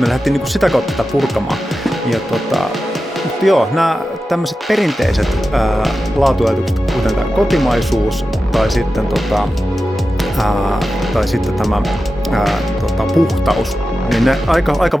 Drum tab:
CC |------------------------------------------------|------------------------------------------------|------------------------------------------------|x-----------------------------------------------|
HH |x-----x-----x-----------x-----x-----x-----x-----|x-----x-----x-----------x-----x-----x-----x-----|------------------------------------------------|x-----x-----x-----------x-----x-----x-----x-----|
CP |------------------------------------------------|------------------------------------------------|------------------------------------------------|------------------------------------------------|
SD |o-----------------o-----o--------o--------o-----|o-----o-----o-----o-----o-----o-----o-----o-----|------------------------------------o---o---o---|------o-----------------o-----------------------|
BD |o-----------o-----------o-----------o-----------|o-----------o-----------o-----------o-----------|------------------------------------------------|o--------o-----------------------o--------------|

CC |------------------------------------------------|------------------------------------------------|------------------------------------------------|------------------------------------------------|
HH |x-----x-----x-----------x-----x-----x-----x-----|x-----x-----x-----------x-----x-----x-----x-----|x-----x-----x-----------x-----x-----x-----x-----|x-----x-----x-----------x-----x-----x-----x-----|
CP |------------------------------------------------|------------------------------------------------|------------------------------------------------|------------------------x-----------------------|
SD |------o-----------------o-----o-----------------|------o-----------------o-----------------------|------o-----------------o-----o-----------------|------o-----------------o-----------------------|
BD |o--------o-----------------------o--------------|o--------o-----------------------o--------------|o--------o-----------------------o-----o--------|o--------o-----------------------o--------------|

CC |------------------------------------------------|
HH |x-----x-----x-----------x-----x-----x-----x-----|
CP |------------------------x-----------------------|
SD |------o-----------------o-----o-----------------|
BD |o--------o-----------------------o--------------|